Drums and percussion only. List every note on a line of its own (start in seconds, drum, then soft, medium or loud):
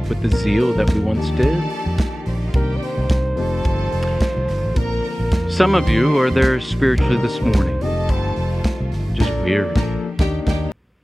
0.04 snare soft
0.04 open hi-hat medium
0.32 kick loud
0.32 closed hi-hat medium
0.60 open hi-hat medium
0.88 kick loud
0.88 snare loud
0.88 closed hi-hat medium
1.15 open hi-hat medium
1.43 kick loud
1.43 closed hi-hat medium
1.70 open hi-hat medium
1.98 kick loud
1.98 snare loud
1.98 closed hi-hat medium
2.26 open hi-hat medium
2.54 kick loud
2.54 closed hi-hat medium
2.83 open hi-hat medium
3.10 kick loud
3.10 snare loud
3.10 closed hi-hat medium
3.37 open hi-hat medium
3.65 kick loud
3.65 closed hi-hat medium
3.92 open hi-hat medium
4.21 kick loud
4.21 snare loud
4.21 closed hi-hat medium
4.48 snare soft
4.48 open hi-hat medium
4.76 kick loud
4.76 closed hi-hat medium
5.05 open hi-hat medium
5.32 kick loud
5.32 snare loud
5.32 closed hi-hat medium
5.59 open hi-hat medium
5.87 kick loud
5.87 closed hi-hat medium
6.14 open hi-hat medium
6.42 kick loud
6.42 snare loud
6.42 closed hi-hat medium
6.70 open hi-hat medium
6.98 kick loud
6.98 closed hi-hat medium
7.26 open hi-hat medium
7.54 kick loud
7.54 snare loud
7.54 closed hi-hat medium
7.81 open hi-hat medium
8.09 kick loud
8.09 closed hi-hat medium
8.36 open hi-hat medium
8.64 kick loud
8.64 snare loud
8.64 closed hi-hat medium
8.92 snare soft
8.92 open hi-hat medium
9.20 kick loud
9.20 snare loud
9.20 crash medium
9.76 kick loud
9.76 snare loud
10.19 kick loud
10.19 snare loud
10.47 kick loud
10.47 snare loud
10.47 crash medium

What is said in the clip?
with the zeal that we once did. Some of you are there spiritually this morning. You're just weary.